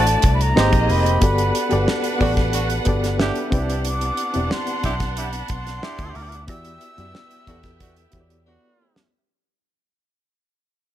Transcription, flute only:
0.00 0.34 A5 medium
0.34 0.43 B5 medium
0.42 0.93 A#5 loud
0.91 1.89 B5 medium
3.87 4.54 D6 medium
4.52 5.19 C6 loud
5.18 5.52 B5 medium
5.50 6.17 C6 loud
6.15 6.48 D6 medium
6.49 8.42 E6 loud

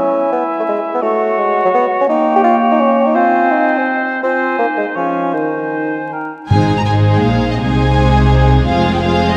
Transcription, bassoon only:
0.00 0.31 C#4 medium
0.32 0.44 B3 medium
0.59 0.63 A3 medium
0.69 0.80 G#3 medium
0.94 1.02 B3 medium
1.02 1.40 A3 medium
1.38 1.64 G#3 medium
1.65 1.69 F#3 medium
1.74 1.86 B3 medium
2.01 2.04 C#4 medium
2.09 2.34 D#4 medium
2.36 2.40 G4 medium
2.44 2.56 F4 medium
2.71 2.82 D#4 medium
2.80 3.08 C#4 medium
3.07 3.17 D#4 medium
3.15 3.53 F4 medium
3.52 3.80 D#4 medium
3.78 3.87 C4 medium
4.23 4.56 C4 medium
4.59 4.67 A#3 medium
4.78 4.86 G#3 medium
4.96 5.36 F3 soft
5.35 6.12 D#3 soft

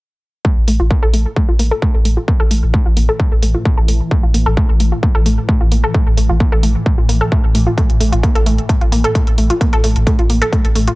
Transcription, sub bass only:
0.57 0.67 A1 medium
0.68 0.79 A1 medium
0.80 0.90 A1 medium
1.03 1.13 A1 medium
1.13 1.25 A1 loud
1.48 1.59 A1 medium
1.59 1.71 A1 loud
1.94 2.04 A1 medium
2.05 2.17 A1 loud
2.40 2.50 A1 medium
2.51 2.62 A1 loud
2.63 2.74 A1 medium
2.86 2.96 A1 medium
2.97 3.09 A1 loud
3.32 3.42 A1 medium
3.43 3.54 A1 medium
3.77 3.88 A1 medium
3.88 4.00 A1 medium
4.23 4.34 A1 medium
4.34 4.46 A1 medium
4.46 4.57 A1 medium
4.69 4.79 A1 medium
4.80 4.92 A1 loud
5.15 5.25 A1 medium
5.26 5.38 A1 loud
5.61 5.71 A1 medium
5.72 5.83 A1 medium
6.07 6.17 A1 medium
6.18 6.29 A1 medium
6.29 6.40 A1 medium
6.52 6.63 A1 medium
6.63 6.75 A1 loud
6.98 7.08 A1 medium
7.09 7.21 A1 loud
7.44 7.54 A1 medium
7.55 7.67 A1 loud
7.90 8.00 A1 medium
8.01 8.12 A1 medium
8.13 8.23 A1 medium
8.36 8.46 A1 medium
8.46 8.58 A1 medium
8.81 8.92 A1 medium
8.92 9.04 A1 loud
9.27 9.38 A1 medium
9.38 9.50 A1 loud
9.73 9.83 A1 medium
9.84 9.95 A1 medium
9.96 10.07 A1 medium
10.19 10.29 A1 medium
10.30 10.41 A1 loud
10.65 10.75 A1 medium
10.75 10.87 A1 medium

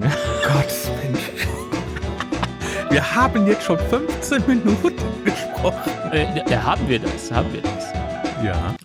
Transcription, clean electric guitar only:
0.10 0.24 D5 loud
0.26 1.11 D5 loud
2.75 3.33 E5 loud
3.34 3.49 D5 loud
3.49 3.63 E5 medium
3.64 3.79 D5 medium
3.79 4.65 B4 loud
5.29 5.38 F#5 loud
5.38 5.49 E5 medium
5.49 5.57 F#5 medium
5.58 5.68 F#5 loud
5.68 5.78 E5 medium
5.78 5.87 F#5 loud
5.88 5.97 F#5 loud
5.97 6.07 E5 loud
6.07 6.16 F#5 medium
6.17 6.75 F#5 loud
7.65 7.74 F#5 loud
7.74 7.84 E5 medium
7.84 7.94 F#5 medium
7.95 8.05 F#5 loud
8.05 8.15 E5 medium
8.15 8.24 F#5 medium
8.25 8.34 F#5 loud
8.34 8.43 E5 medium
8.44 8.53 F#5 loud
8.54 8.76 G5 loud

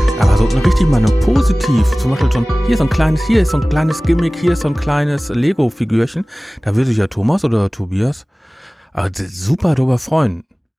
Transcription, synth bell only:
0.23 0.33 B5 medium
0.65 0.76 C6 medium
1.36 1.46 D6 loud
1.64 1.75 C6 medium
1.79 1.89 B5 medium
2.21 2.31 B5 medium
2.49 2.60 D6 medium
2.92 3.02 D6 medium
3.20 3.30 B5 medium
3.48 3.59 E6 medium
3.91 4.01 D6 medium
4.47 4.58 E6 medium
4.75 4.86 D6 medium
5.18 5.28 E6 medium
5.89 5.99 F#6 medium
6.17 6.27 E6 medium
6.31 6.42 D6 medium
6.73 6.84 D6 medium
7.01 7.12 F#6 medium
7.44 7.55 D6 medium

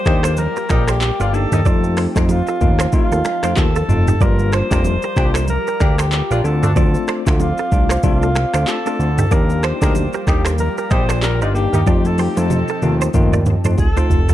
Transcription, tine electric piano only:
0.06 0.30 A#3 medium
0.06 0.30 D4 medium
0.06 0.31 D#4 medium
0.06 0.31 G4 medium
1.33 1.58 A#3 medium
1.33 1.58 D4 medium
1.33 1.58 D#4 medium
1.33 1.58 G4 medium
1.65 2.11 A3 medium
1.65 2.11 C4 medium
1.65 2.11 D#4 medium
1.65 2.12 F4 loud
2.16 2.38 A3 medium
2.16 2.38 C4 medium
2.16 2.38 D#4 medium
2.16 2.38 F4 medium
2.61 2.86 A3 medium
2.61 2.86 C4 medium
2.61 2.86 D#4 medium
2.61 2.86 F4 medium
2.93 3.18 A3 medium
2.93 3.18 C4 medium
2.93 3.18 D#4 medium
2.93 3.18 F4 loud
3.43 3.65 A3 medium
3.43 3.65 C4 medium
3.43 3.65 D#4 medium
3.43 3.66 F4 medium
3.89 4.13 A3 medium
3.89 4.13 C4 medium
3.89 4.14 D#4 medium
3.89 4.14 F4 medium
4.21 4.67 G3 medium
4.21 4.67 A#3 medium
4.21 4.67 D4 medium
4.21 4.67 F4 loud
4.71 4.93 G3 medium
4.71 4.93 A#3 medium
4.71 4.93 D4 medium
4.71 4.93 F4 medium
5.16 5.41 G3 medium
5.16 5.41 A#3 medium
5.16 5.41 D4 medium
5.16 5.41 F4 medium
6.44 6.69 A3 medium
6.44 6.69 C4 medium
6.44 6.69 D4 medium
6.44 6.69 F4 medium
6.76 7.22 A3 medium
6.76 7.22 C4 medium
6.76 7.22 D4 medium
6.76 7.22 F4 loud
7.26 7.48 A3 medium
7.26 7.48 C4 medium
7.26 7.48 D4 medium
7.26 7.49 F4 medium
7.72 7.96 A3 medium
7.72 7.96 C4 medium
7.72 7.97 D4 medium
7.72 7.97 F4 medium
8.03 8.28 A3 medium
8.03 8.28 C4 medium
8.03 8.28 D4 medium
8.03 8.28 F4 loud
8.54 8.76 A3 medium
8.54 8.76 C4 medium
8.54 8.76 D4 medium
8.54 8.76 F4 medium
8.86 9.08 A3 medium
8.86 9.08 C4 medium
8.86 9.08 D4 medium
8.86 9.08 F4 medium
9.31 9.77 A#3 medium
9.31 9.77 D4 medium
9.31 9.77 D#4 medium
9.31 9.77 G4 loud
9.82 10.04 A#3 medium
9.82 10.04 D4 medium
9.82 10.04 D#4 medium
9.82 10.04 G4 medium
10.27 10.52 A#3 medium
10.27 10.52 D4 medium
10.27 10.52 D#4 medium
10.27 10.52 G4 medium
11.54 11.79 A#3 medium
11.54 11.79 D4 medium
11.54 11.79 D#4 medium
11.54 11.79 G4 medium
11.86 12.32 A3 medium
11.86 12.33 C4 medium
11.86 12.33 D#4 medium
11.86 12.33 F4 loud
12.37 12.59 A3 medium
12.37 12.59 C4 medium
12.37 12.59 D#4 medium
12.37 12.59 F4 medium
12.82 13.07 A3 medium
12.82 13.07 C4 medium
12.82 13.07 D#4 medium
12.82 13.07 F4 medium
13.14 13.39 A3 loud
13.14 13.39 C4 medium
13.14 13.39 D#4 medium
13.14 13.39 F4 loud
13.64 13.86 A3 medium
13.64 13.87 C4 medium
13.64 13.87 D#4 medium
13.64 13.87 F4 medium
13.96 14.18 A3 medium
13.96 14.18 C4 medium
13.96 14.19 D#4 medium
13.96 14.19 F4 medium

